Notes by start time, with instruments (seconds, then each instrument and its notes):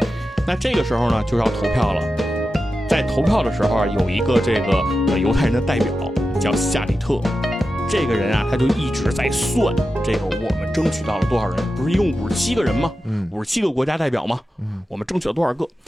Already playing: fingered electric bass A#1
0.01 pedal steel guitar C#5, snare, closed hi-hat
0.20 closed hi-hat
0.38 fingered electric bass C2, kick, closed hi-hat
0.56 closed hi-hat
0.74 fingered electric bass A#1, pedal steel guitar A#4, snare, closed hi-hat
0.92 pedal steel guitar C5
1.10 fingered electric bass G#1, steel-string acoustic guitar G#2 G#4, kick, closed hi-hat
1.28 steel-string acoustic guitar D#4
1.45 steel-string acoustic guitar D#3 C4, tonewheel organ D#4 G#4 C5, pedal steel guitar A#4 C#5, snare, closed hi-hat
1.64 pedal steel guitar C5 D#5, closed hi-hat
1.70 pedal steel guitar G#4
1.81 fingered electric bass D#2, steel-string acoustic guitar G#2 D#4, pedal steel guitar D#5, kick, closed hi-hat
2.01 steel-string acoustic guitar C4, closed hi-hat
2.17 steel-string acoustic guitar D#3 G#4, tonewheel organ D#4 G#4 C5, pedal steel guitar D#5, snare, closed hi-hat
2.36 steel-string acoustic guitar C4
2.54 fingered electric bass G#1, steel-string acoustic guitar G#2 G#4, pedal steel guitar F5, kick, closed hi-hat
2.72 steel-string acoustic guitar D#4, pedal steel guitar D#5
2.90 fingered electric bass C2, steel-string acoustic guitar D#3 C4, tonewheel organ D#4 G#4 C5, snare, closed hi-hat
3.09 closed hi-hat
3.24 fingered electric bass A#1, steel-string acoustic guitar G#2 D#4, upright piano D5, kick, closed hi-hat
3.28 upright piano D#5
3.45 steel-string acoustic guitar C4, upright piano F5, closed hi-hat
3.62 fingered electric bass G#1, steel-string acoustic guitar A#2, tonewheel organ D#4 G#4 C5, upright piano D#5, snare, closed hi-hat
3.77 steel-string acoustic guitar G#2, upright piano E5
3.82 upright piano F5
3.96 fingered electric bass F#1, steel-string acoustic guitar F#2 F#3, upright piano D5 D#5, kick, closed hi-hat
4.00 steel-string acoustic guitar G#3 C#4 G#4
4.18 steel-string acoustic guitar C#4, upright piano A#4
4.34 steel-string acoustic guitar F#3 G#3, tonewheel organ C#4 F#4 A#4, pedal steel guitar G#4 C5, snare, closed hi-hat
4.54 pedal steel guitar C#5 D#5, closed hi-hat
4.60 pedal steel guitar A#4 F5
4.71 fingered electric bass C#2, steel-string acoustic guitar C#3 C#4, pedal steel guitar C#5, kick, closed hi-hat
4.90 steel-string acoustic guitar G#3, pedal steel guitar A#4, closed hi-hat
5.07 steel-string acoustic guitar F#3 C#4, tonewheel organ C#4 F#4 A#4, pedal steel guitar G#4, snare, closed hi-hat
5.25 steel-string acoustic guitar G#3, pedal steel guitar A#4
5.42 fingered electric bass F#1, steel-string acoustic guitar F#2 G#4, kick, closed hi-hat
5.62 steel-string acoustic guitar C#4
5.76 steel-string acoustic guitar F#3 G#3, upright piano G4, snare, closed hi-hat
5.80 tonewheel organ C#4 F#4 A#4, upright piano G#4
5.99 closed hi-hat
6.15 fingered electric bass F#1, steel-string acoustic guitar C#3 C#4, upright piano F#4, kick, closed hi-hat
6.34 steel-string acoustic guitar G#3, upright piano G#4, closed hi-hat
6.51 fingered electric bass G#1, steel-string acoustic guitar F#3 G#4, tonewheel organ C#4 F#4 A#4, upright piano F#4, snare, closed hi-hat
6.70 steel-string acoustic guitar G#3
6.87 fingered electric bass A#1, steel-string acoustic guitar A#2, kick, closed hi-hat
7.05 steel-string acoustic guitar A#3
7.22 steel-string acoustic guitar F3, pedal steel guitar A#4 C#5, snare, closed hi-hat
7.42 steel-string acoustic guitar C#4, pedal steel guitar D#5, closed hi-hat
7.52 pedal steel guitar F5
7.59 fingered electric bass F1, steel-string acoustic guitar F2, pedal steel guitar C#5, kick, closed hi-hat
7.78 steel-string acoustic guitar F4
7.96 steel-string acoustic guitar F3, snare, closed hi-hat
8.15 steel-string acoustic guitar C#4, pedal steel guitar A#4, closed hi-hat
8.32 fingered electric bass A#1, steel-string acoustic guitar A#2, pedal steel guitar G#4, kick, closed hi-hat
8.52 steel-string acoustic guitar A#3
8.60 pedal steel guitar A#4
8.69 fingered electric bass C#2, steel-string acoustic guitar F3, pedal steel guitar G#4, snare, closed hi-hat
8.87 steel-string acoustic guitar C#4, closed hi-hat
9.05 fingered electric bass C2, steel-string acoustic guitar F2, kick, closed hi-hat
9.24 steel-string acoustic guitar F4, upright piano G#4
9.41 fingered electric bass A#1, steel-string acoustic guitar F3, snare, closed hi-hat
9.60 steel-string acoustic guitar C#4, upright piano A#4, closed hi-hat
9.77 fingered electric bass G#1, steel-string acoustic guitar G#2 D#3 G#3 D#4 G#4, upright piano D#5, kick, closed hi-hat
9.95 steel-string acoustic guitar G#3, upright piano G#4 C5
10.13 steel-string acoustic guitar D#3, snare, closed hi-hat
10.31 steel-string acoustic guitar D#4, pedal steel guitar C5, closed hi-hat
10.41 pedal steel guitar D#5
10.49 fingered electric bass D#2, kick, closed hi-hat
10.67 steel-string acoustic guitar F4
10.77 steel-string acoustic guitar G#4
10.85 steel-string acoustic guitar D#3, snare, closed hi-hat
11.04 steel-string acoustic guitar D#4, pedal steel guitar C#5, closed hi-hat
11.22 fingered electric bass A#1, steel-string acoustic guitar A#2, kick, closed hi-hat
11.40 steel-string acoustic guitar A#3
11.58 steel-string acoustic guitar F3, snare, closed hi-hat
11.76 steel-string acoustic guitar C#4, closed hi-hat
11.94 fingered electric bass F1, steel-string acoustic guitar F2, kick, closed hi-hat
12.13 steel-string acoustic guitar F4
12.29 steel-string acoustic guitar F3, snare, closed hi-hat
12.49 steel-string acoustic guitar C#4, closed hi-hat
12.66 fingered electric bass A#1, steel-string acoustic guitar A#2 F3 A#3 C#4 F4, upright piano C#5, pedal steel guitar F5, kick, crash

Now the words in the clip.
那这个时候呢，就是要投票了。在投票的时候啊，有一个这个呃犹太人的代表嗯叫夏里特，这个人啊，他就一直在算这个我们争取到了多少人，不是一共五十七个人吗？嗯五十七个国家代表吗？嗯我们争取了多少个？